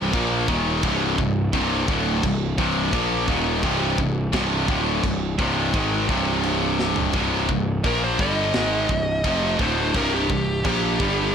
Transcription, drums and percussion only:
0.13 kick, china
0.48 kick
0.83 kick, china
1.18 kick
1.53 kick, china
1.88 kick
2.23 kick, china
2.58 kick
2.93 kick, china
3.28 kick
3.63 kick, china
3.98 kick
4.33 kick, snare, china
4.68 kick
5.04 kick, china
5.39 kick
5.74 kick, china
6.09 kick
6.43 china
6.79 snare
6.96 floor tom
7.13 kick, china
7.49 kick
7.84 kick, china
8.19 kick
8.53 snare, china
8.89 kick
9.24 kick, china
9.59 kick
9.94 kick, china
10.30 kick
10.65 kick, china
11.00 kick

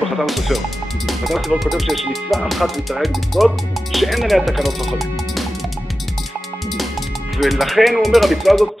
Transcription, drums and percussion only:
0.01 high tom
0.11 high tom
0.29 snare
0.37 kick, closed hi-hat, crash
0.47 low woodblock
0.55 closed hi-hat, tambourine
0.64 low woodblock
0.73 closed hi-hat
0.82 low woodblock
0.91 closed hi-hat
1.00 tambourine
1.09 snare, closed hi-hat, low woodblock
1.26 closed hi-hat, tambourine, low woodblock
1.31 closed hi-hat
1.36 kick
1.44 closed hi-hat, low woodblock
1.62 kick, closed hi-hat
1.71 tambourine, low woodblock
1.80 kick, closed hi-hat
1.89 tambourine, low woodblock
1.98 closed hi-hat
2.07 low woodblock
2.15 closed hi-hat
2.33 closed hi-hat, low woodblock
2.51 snare, closed hi-hat, low woodblock
2.69 closed hi-hat, low woodblock
2.74 closed hi-hat
2.79 kick
2.87 closed hi-hat
2.97 low woodblock
3.05 kick, closed hi-hat
3.14 tambourine, low woodblock
3.23 kick, closed hi-hat
3.32 tambourine, low woodblock
3.41 closed hi-hat
3.59 closed hi-hat, low woodblock
3.76 closed hi-hat, low woodblock
3.86 tambourine
3.94 snare, closed hi-hat, low woodblock
4.12 closed hi-hat, tambourine
4.17 closed hi-hat
4.21 kick, low woodblock
4.30 closed hi-hat
4.39 low woodblock
4.48 kick, closed hi-hat
4.57 tambourine, low woodblock
4.61 tambourine
4.65 kick, closed hi-hat, tambourine
4.70 tambourine
4.75 tambourine
4.79 tambourine
4.83 closed hi-hat, tambourine
4.88 tambourine, low woodblock
5.01 closed hi-hat, low woodblock
5.19 closed hi-hat, low woodblock
5.29 tambourine
5.37 snare, closed hi-hat
5.46 low woodblock
5.55 closed hi-hat
5.60 closed hi-hat
5.64 kick, low woodblock
5.72 closed hi-hat
5.77 low woodblock
5.90 kick, closed hi-hat
6.00 tambourine
6.08 kick, closed hi-hat
6.18 tambourine, low woodblock
6.20 tambourine
6.23 closed hi-hat, tambourine
6.36 low woodblock
6.44 closed hi-hat
6.53 low woodblock
6.62 closed hi-hat
6.72 tambourine
6.80 snare, closed hi-hat, low woodblock
6.97 closed hi-hat, low woodblock
7.02 closed hi-hat, tambourine
7.07 kick
7.15 closed hi-hat, low woodblock
7.33 kick, closed hi-hat
7.43 tambourine, low woodblock
7.51 kick, closed hi-hat
7.61 tambourine, low woodblock
7.69 closed hi-hat
7.79 low woodblock
7.87 closed hi-hat
8.05 closed hi-hat, low woodblock
8.14 tambourine
8.23 snare, closed hi-hat, low woodblock
8.40 closed hi-hat, low woodblock
8.45 closed hi-hat
8.50 kick
8.58 closed hi-hat

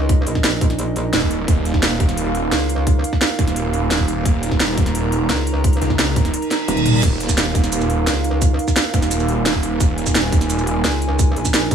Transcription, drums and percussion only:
0.09 kick, closed hi-hat
0.27 closed hi-hat
0.35 kick, snare
0.44 snare, closed hi-hat
0.61 kick, closed hi-hat
0.70 snare, closed hi-hat
0.79 closed hi-hat
0.96 closed hi-hat
1.13 snare, closed hi-hat
1.22 kick
1.31 closed hi-hat
1.48 kick, closed hi-hat
1.65 closed hi-hat
1.74 kick, snare
1.83 snare, closed hi-hat
2.00 kick, closed hi-hat
2.09 snare, closed hi-hat
2.17 closed hi-hat
2.35 closed hi-hat
2.52 snare, closed hi-hat
2.69 closed hi-hat
2.87 kick, closed hi-hat
3.04 closed hi-hat
3.13 kick, snare
3.21 snare, closed hi-hat
3.39 kick, closed hi-hat
3.47 snare, closed hi-hat
3.56 closed hi-hat
3.73 closed hi-hat
3.91 snare, closed hi-hat
4.00 kick
4.08 closed hi-hat
4.25 kick, closed hi-hat
4.43 closed hi-hat
4.52 kick, snare
4.60 snare, closed hi-hat
4.77 kick, closed hi-hat
4.86 snare, closed hi-hat
4.95 closed hi-hat
5.12 closed hi-hat
5.29 snare, closed hi-hat
5.47 closed hi-hat
5.64 kick, closed hi-hat
5.73 closed hi-hat
5.82 closed hi-hat
5.90 kick, snare
5.99 snare, closed hi-hat
6.16 kick, closed hi-hat
6.25 snare, closed hi-hat
6.34 closed hi-hat
6.42 closed hi-hat
6.51 snare, closed hi-hat
6.68 closed hi-hat, mid tom
6.77 closed hi-hat, mid tom
6.86 closed hi-hat, mid tom
6.94 mid tom
7.03 kick, closed hi-hat, crash, shaker
7.20 closed hi-hat
7.29 kick, snare, shaker
7.38 snare, closed hi-hat, shaker
7.55 kick, closed hi-hat, shaker
7.64 snare, closed hi-hat, shaker
7.72 closed hi-hat, shaker
7.81 shaker
7.90 closed hi-hat
8.07 snare, closed hi-hat, shaker
8.24 closed hi-hat
8.42 kick, closed hi-hat, shaker
8.59 closed hi-hat
8.68 kick, snare, shaker
8.76 snare, closed hi-hat, shaker
8.94 kick, closed hi-hat, shaker
9.02 snare, closed hi-hat, shaker
9.11 closed hi-hat, shaker
9.20 shaker
9.28 closed hi-hat
9.46 snare, closed hi-hat, shaker
9.54 kick
9.63 closed hi-hat
9.80 kick, closed hi-hat, shaker
9.98 closed hi-hat
10.06 kick, snare, shaker
10.15 snare, closed hi-hat, shaker
10.32 kick, closed hi-hat, shaker
10.41 snare, closed hi-hat, shaker
10.50 closed hi-hat, shaker
10.58 shaker
10.67 closed hi-hat
10.84 snare, closed hi-hat, shaker
11.02 closed hi-hat
11.19 kick, closed hi-hat, shaker
11.36 closed hi-hat
11.45 kick, snare, shaker
11.54 snare, closed hi-hat, shaker
11.71 kick, closed hi-hat, shaker

